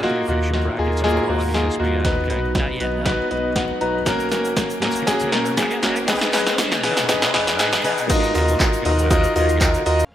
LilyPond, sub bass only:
\new Staff \with { instrumentName = "Sub bass" } { \clef bass \time 4/4 \key ees \minor \tempo 4 = 119 r8 ees,4 ees,4 ees,4 ees,8~ | ees,8 b,,4 b,,4 b,,4 b,,8~ | b,,8 ges,,4 ges,,4 ges,,4 ges,,8~ | ges,,8 aes,,4 aes,,4 aes,,4 aes,,8 |
r8 ees,8 r8 ees,4 ees,4 ees,8 | }